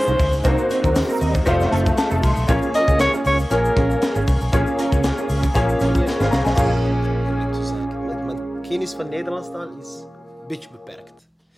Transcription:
Already playing: grand piano G#3 C#4 D#4 E4 F4 C5, alto saxophone C5
0.07 fingered electric bass C2, clean electric guitar D#4 F4 C5, shaker
0.19 fingered electric bass D2, muted clean electric guitar stroke, kick, open hi-hat, shaker
0.32 fingered electric bass C#2, muted clean electric guitar stroke, shaker
0.44 fingered electric bass C2, grand piano A#3 C4 D4 F#4 C5, clean electric guitar C4 D#4 A#4, kick, closed hi-hat, shaker
0.51 grand piano D#4
0.58 shaker
0.70 clean electric guitar C4 D#4 C5, closed hi-hat, shaker
0.84 fingered electric bass D#2, clean electric guitar C4 D#4 A#4, kick, shaker
0.95 muted clean electric guitar stroke, snare, closed hi-hat, shaker
1.09 clean electric guitar C4 D#4 A#4, shaker
1.21 fingered electric bass D#2, clean electric guitar C4 D#4 A#4, grand piano D#5, open hi-hat, shaker
1.34 muted clean electric guitar stroke, kick, shaker
1.46 fingered electric bass F1, grand piano A3 C4 D#4 F4 C5 F5, muted clean electric guitar stroke, kick, closed hi-hat, shaker
1.60 muted clean electric guitar stroke, snare, shaker
1.71 fingered electric bass F#1, clean electric guitar C4 D#4 A4, grand piano A5, closed hi-hat
1.86 muted clean electric guitar stroke, kick, shaker
1.97 grand piano A5, muted clean electric guitar stroke, snare, closed hi-hat, shaker
2.11 fingered electric bass F1, clean electric guitar C4 D#4 A4, shaker
2.23 fingered electric bass C2, grand piano C6, muted clean electric guitar stroke, kick, open hi-hat, shaker
2.36 fingered electric bass B1, muted clean electric guitar stroke, shaker
2.48 fingered electric bass A#1, grand piano A#3 C#4 F4 G#4 C#5, clean electric guitar C#4 F4 G#4, kick, closed hi-hat, shaker
2.62 shaker
2.74 clean electric guitar C#4 F4 A#4, alto saxophone D#5, closed hi-hat, shaker
2.88 fingered electric bass C#2, clean electric guitar C#4 F4 G#4, kick, shaker
2.99 alto saxophone C#5, muted clean electric guitar stroke, snare, closed hi-hat, shaker
3.13 clean electric guitar C#4 F4 G#4, shaker
3.25 fingered electric bass C#2, clean electric guitar C#4 F4 G#4, alto saxophone C#5, open hi-hat, shaker
3.39 muted clean electric guitar stroke, shaker
3.50 fingered electric bass A#1, grand piano A#3 C#4 F4 G#4 C#5, alto saxophone A#4, muted clean electric guitar stroke, closed hi-hat, shaker
3.64 muted clean electric guitar stroke, shaker
3.76 fingered electric bass A#1, clean electric guitar C#4 F4 G#4, kick, closed hi-hat
3.90 muted clean electric guitar stroke, shaker
4.02 muted clean electric guitar stroke, snare, closed hi-hat, shaker
4.15 fingered electric bass G#1, clean electric guitar C#4 F4 G#4, shaker
4.27 fingered electric bass C2, muted clean electric guitar stroke, kick, open hi-hat, shaker
4.41 fingered electric bass B1, muted clean electric guitar stroke, shaker
4.52 fingered electric bass A#1, grand piano A#3 C#4 F4 G#4 C#5, clean electric guitar C#4 F4 G#4, kick, closed hi-hat, shaker
4.67 shaker
4.78 clean electric guitar C#4 F4 A#4, closed hi-hat, shaker
4.92 fingered electric bass C#2, clean electric guitar C#4 F4 G#4, kick, shaker
5.04 muted clean electric guitar stroke, snare, closed hi-hat, shaker
5.18 clean electric guitar C#4 F4 G#4, shaker
5.29 fingered electric bass C#2, clean electric guitar C#4 F4 G#4, open hi-hat, shaker
5.43 muted clean electric guitar stroke, kick, shaker
5.54 fingered electric bass A#1, grand piano A#3 C#4 F4 G#4 C#5, kick, closed hi-hat, shaker
5.69 muted clean electric guitar stroke, shaker
5.80 fingered electric bass A#1, clean electric guitar C#4 F4 G#4, closed hi-hat, shaker
5.95 muted clean electric guitar stroke, kick, shaker
6.07 muted clean electric guitar stroke, snare, shaker
6.20 fingered electric bass G#1, clean electric guitar C#4 F4 G#4, grand piano C5 F5, snare, shaker
6.31 fingered electric bass C2, grand piano F5 A#5, muted clean electric guitar stroke, snare, shaker
6.45 fingered electric bass B1, grand piano D#5 G#5, muted clean electric guitar stroke, snare, shaker
6.54 fingered electric bass A#1, grand piano A#3 C#4 F4 G#4, clean electric guitar C#4, kick, floor tom, crash, shaker
6.59 clean electric guitar F4 G#4, grand piano C#5

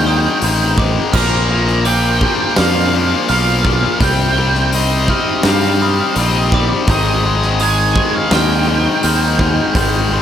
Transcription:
Already playing: fingered electric bass D#2, ambient pad C4 D#4 G#4 C5, lead electric guitar G5
0.07 distorted electric guitar G#2 D#3 G#3, glockenspiel D#6
0.42 fingered electric bass A1, distorted electric guitar G#2 D#3 G#3, open hi-hat
0.78 distorted electric guitar G#2 D#3 G#3, glockenspiel D6, kick
1.13 fingered electric bass A#1, distorted electric guitar A#2 F3 A#3, ambient pad A#3 D4 F4 G#4, lead electric guitar A#5, glockenspiel F6, kick, crash
1.51 distorted electric guitar A#2 F3 A#3
1.67 snare
1.85 distorted electric guitar A#2 F3 A#3, lead electric guitar G5, glockenspiel D6, open hi-hat
2.21 distorted electric guitar A#2 F3 A#3, kick
2.56 fingered electric bass F2, distorted electric guitar A#2 F3 A#3, lead electric guitar F5, glockenspiel F6, snare, open hi-hat
2.94 distorted electric guitar A#2 F3 A#3
3.29 fingered electric bass B1, distorted electric guitar A#2 F3 A#3, lead electric guitar F5, glockenspiel F6, open hi-hat
3.65 distorted electric guitar A#2 F3 A#3, kick
4.00 fingered electric bass C2, distorted electric guitar C3 G3 C4, ambient pad D#4 C5, lead electric guitar G5, glockenspiel G6, kick, open hi-hat
4.37 distorted electric guitar C3 G3 C4, glockenspiel G6
4.55 snare
4.73 distorted electric guitar C3 G3 C4, lead electric guitar D#5, open hi-hat
5.08 distorted electric guitar C3 G3 C4, glockenspiel F6, kick
5.43 fingered electric bass G2, distorted electric guitar C3 G3 C4, snare, open hi-hat
5.48 lead electric guitar F5
5.80 distorted electric guitar C3 G3 C4, glockenspiel D#6
6.16 fingered electric bass A#1, distorted electric guitar C3 G3 C4, lead electric guitar D#5, open hi-hat
6.52 distorted electric guitar C3 G3 C4, lead electric guitar D5, glockenspiel D6, kick
6.87 fingered electric bass G#1, distorted electric guitar G#2 D#3 G#3, ambient pad C4 G#4 D#5, lead electric guitar D#5, glockenspiel G6, kick, open hi-hat
7.25 distorted electric guitar G#2 D#3 G#3
7.42 snare
7.60 distorted electric guitar G#2 D#3 G#3, lead electric guitar G#5, glockenspiel D#6, open hi-hat
7.96 distorted electric guitar G#2 D#3 G#3, kick
8.16 lead electric guitar F5
8.31 fingered electric bass D#2, distorted electric guitar G#2 D#3 G#3, lead electric guitar G5, glockenspiel F6, snare, open hi-hat
8.68 distorted electric guitar G#2 D#3 G#3
9.03 fingered electric bass D#2, distorted electric guitar G#2 D#3 G#3, glockenspiel F6, open hi-hat
9.39 distorted electric guitar G#2 D#3 G#3, kick
9.75 fingered electric bass G#1, distorted electric guitar G#2 D#3 G#3, ambient pad A#4, glockenspiel G6, kick, open hi-hat
10.11 distorted electric guitar G#2 D#3 G#3, glockenspiel G6

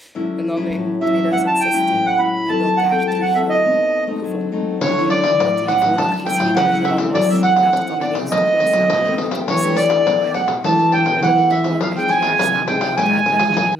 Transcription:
0.15 nylon-string guitar D3 F#3 C#4 E4
0.56 nylon-string guitar F#3 C#4 E4
0.73 nylon-string guitar A2
1.01 nylon-string guitar F#3 C#4 E4, accordion E5
1.31 nylon-string guitar D3 F#3 C#4 E4, accordion F#5
1.47 accordion A5
1.61 accordion G5
1.73 nylon-string guitar F#3 C#4 E4
1.90 nylon-string guitar A2
2.06 accordion F#5
2.18 nylon-string guitar F#3 C#4 E4, accordion B5
2.48 nylon-string guitar F#3 C4 E4 A4, accordion A5
2.77 accordion F#5
2.90 nylon-string guitar C4 E4 A4, accordion G5
3.07 nylon-string guitar F#3, accordion A5
3.22 accordion F#5
3.35 nylon-string guitar C4 E4 A4, accordion E5
3.49 accordion D#5
3.65 nylon-string guitar B2 A3 C4 D#4
4.07 nylon-string guitar A3 C4 D#4
4.24 nylon-string guitar F#3
4.52 nylon-string guitar A3 C4 D#4
4.81 nylon-string guitar D3 F#3 C#4 E4, accordion C#5, pandeiro
4.97 nylon-string guitar F#3 C#4 E4, pandeiro
5.10 accordion D5, pandeiro
5.24 nylon-string guitar F#3 E4, pandeiro
5.39 nylon-string guitar A2, pandeiro
5.56 pandeiro
5.68 nylon-string guitar F#3 C#4 E4, accordion F#5, pandeiro
5.81 nylon-string guitar A2, pandeiro
5.97 nylon-string guitar D3 F#3 C#4 E4, accordion A5, pandeiro
6.13 pandeiro
6.26 nylon-string guitar F#3 C#4 E4, accordion G5, pandeiro
6.40 nylon-string guitar A2, pandeiro
6.56 nylon-string guitar A2 C#3, accordion F#5, pandeiro
6.72 nylon-string guitar F#3 C#4 E4, pandeiro
6.84 accordion E5, pandeiro
6.98 nylon-string guitar E3 A3 C4, pandeiro
7.14 nylon-string guitar F#2 F#3, accordion D5, pandeiro
7.30 nylon-string guitar E3 A3 C4, accordion E5, pandeiro
7.43 accordion F#5, pandeiro
7.56 nylon-string guitar E3 A3 C4, pandeiro
7.73 nylon-string guitar F#2 C4, pandeiro
7.89 pandeiro
8.01 nylon-string guitar E3 A3 C4, accordion D5, pandeiro
8.15 nylon-string guitar C#3, pandeiro
8.31 nylon-string guitar B2 D#3 A3 C4, accordion D#5, pandeiro
8.47 pandeiro
8.60 nylon-string guitar D#3 A3 C4, pandeiro
8.73 nylon-string guitar F#3, pandeiro
8.90 nylon-string guitar F#2 B2, pandeiro
9.05 nylon-string guitar D#3 A3 C4, pandeiro
9.18 pandeiro
9.31 nylon-string guitar A3 D4 G4, pandeiro
9.48 nylon-string guitar E3, accordion C#5, pandeiro
9.63 nylon-string guitar A3 D4 G4, pandeiro
9.76 accordion D5, pandeiro
9.90 nylon-string guitar A3 D4 G4, pandeiro
10.06 nylon-string guitar B2, pandeiro
10.22 pandeiro
10.34 nylon-string guitar A3 D4 G4, accordion F#5, pandeiro
10.48 nylon-string guitar B2, pandeiro
10.64 nylon-string guitar E3 A3 D4 G4, accordion A5, pandeiro
10.79 pandeiro
10.92 nylon-string guitar A3 D4 G4, accordion G5, pandeiro
11.06 nylon-string guitar B2, pandeiro
11.23 nylon-string guitar B2 E3, accordion F#5, pandeiro
11.38 nylon-string guitar A3 D4 G4, pandeiro
11.51 accordion E5, pandeiro
11.64 nylon-string guitar C4 D#4 G#4, pandeiro
11.81 nylon-string guitar F3, accordion F5, pandeiro
11.97 nylon-string guitar C4 D#4 G#4, accordion G5, pandeiro
12.09 accordion G#5, pandeiro
12.22 nylon-string guitar C4 D#4 G#4, pandeiro
12.39 nylon-string guitar C3, pandeiro
12.54 pandeiro
12.67 nylon-string guitar C4 D#4 G#4, accordion G5, pandeiro
12.81 nylon-string guitar C3, pandeiro
12.97 nylon-string guitar A#2 G#3 D4 G4, accordion G#5, pandeiro
13.13 pandeiro
13.26 nylon-string guitar G#3 D4 G4, pandeiro
13.39 nylon-string guitar F3, pandeiro
13.56 nylon-string guitar F2 A#2, pandeiro
13.72 nylon-string guitar G#3, pandeiro

